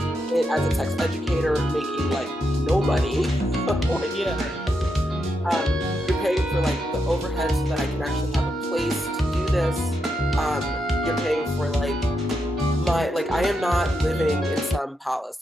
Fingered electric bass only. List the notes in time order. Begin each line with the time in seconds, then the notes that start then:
0.57 F#1
0.71 F#2
0.99 F#2
1.28 C#2
1.42 B1
1.56 C#2
1.99 F2
2.40 C#2
2.69 C#3
2.83 C#2
3.12 D#2
3.26 C#2
3.41 B1
3.69 A#1
3.83 D#2
4.25 A#1
4.67 F2
4.96 D#2
5.24 F#2
5.66 D#2
5.81 G#1
5.95 A#1
6.09 B1
6.51 C#2
6.93 B1
7.22 A#1
7.50 C#2
7.79 C2
8.07 B1
8.34 C#2
8.78 G#1
9.19 D#2
9.48 C#2
9.77 F2
10.18 C#2
10.33 A#1
10.47 G#1
10.61 A#1
11.04 G#1
11.46 F#1
11.74 A#1
12.03 G#1
12.31 A#1
12.59 D2
12.87 D#2
13.29 A#1
13.72 F2
14.00 D#2
14.29 F#2
14.71 D#2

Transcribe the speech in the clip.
in, as a sex educator making like no money. Like yeah. Right. um, you're paying for like the overhead so that I can actually have a place to do this. Um, you're paying for like my like I am not living in some palace.